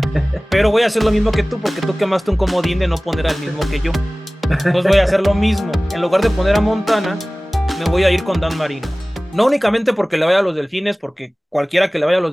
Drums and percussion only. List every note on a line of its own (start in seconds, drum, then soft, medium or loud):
0.03 kick loud
0.52 kick medium
1.01 kick medium
1.01 cross-stick loud
1.01 snare loud
1.34 kick medium
1.66 cross-stick medium
1.66 snare loud
2.48 snare medium
2.64 kick loud
2.64 closed hi-hat medium
2.97 closed hi-hat soft
3.13 kick medium
3.29 cross-stick medium
3.29 snare loud
3.29 closed hi-hat medium
3.62 cross-stick medium
3.62 snare loud
3.62 closed hi-hat medium
3.95 kick medium
3.95 closed hi-hat medium
4.27 closed hi-hat medium
4.43 kick medium
4.60 closed hi-hat medium
4.93 closed hi-hat soft
5.25 kick loud
5.25 closed hi-hat medium
5.58 closed hi-hat medium
5.74 kick medium
5.90 closed hi-hat medium
6.22 kick medium
6.22 cross-stick medium
6.22 snare loud
6.22 closed hi-hat medium
6.55 kick medium
6.55 closed hi-hat medium
6.87 cross-stick medium
6.87 snare loud
6.87 closed hi-hat medium
7.21 closed hi-hat medium
7.53 closed hi-hat soft
7.69 snare medium
7.86 kick loud
7.86 closed hi-hat medium
8.18 closed hi-hat medium
8.35 kick medium
8.50 cross-stick medium
8.50 snare loud
8.50 closed hi-hat medium
8.83 kick medium
8.83 cross-stick medium
8.83 snare loud
8.83 closed hi-hat medium
9.16 kick medium
9.16 closed hi-hat medium
9.49 closed hi-hat medium
9.65 kick medium
9.65 cross-stick medium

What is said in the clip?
Pero voy a hacer lo mismo que tú, porque tú quemaste un comodín de no poner al mismo que yo. Entonces voy a hacer lo mismo. En lugar de poner a Montana, me voy a ir con Dan Marino. No únicamente porque le vaya a los delfines, porque cualquiera que le vaya a los